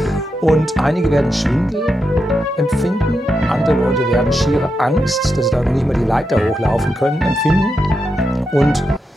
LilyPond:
<<
  \new Staff \with { instrumentName = "Analog polysynth" } { \time 4/4 \key g \major \tempo 4 = 107 g'8 b'16 a'4. r8. d''8 b'16 a'16 | cis''8 b'16 a'16 b'8 cis''16 e''8. a'16 b'8. cis''16 a'16~ | a'8 b'16 c''4 r4 r16 e''8 g''16 a''16 | g''16 fis''8 a''8. b''16 b''16 a''16 fis''16 e''8 fis''8 g''16 e''16 | }
  \new Staff \with { instrumentName = "Slap bass" } { \clef bass \time 4/4 \key g \major g,,16 r8 b,,16 r16 b,,16 r16 g,,16 a,,8 a,,8 r16 b,,16 g,,16 aes,,16 | a,,16 r8 cis,16 r16 gis,,16 r16 a,,16 a,,8 b,,8 r16 a,,16 ees,,16 e,,16 | f,,16 r8 g,,16 r16 g,,16 r16 e,,16 f,,8 f,,8 r16 f,16 r16 fis,,16 | g,,16 r8 b,,16 r16 fis,,16 r16 g,,16 g,,8 b,,8 r16 a,,16 f,,16 fis,,16 | }
>>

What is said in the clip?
Und einige werden Schwindel empfinden. Andere Leute werden schiere Angst, dass sie da noch nicht mal die Leiter hochlaufen können, empfinden. Und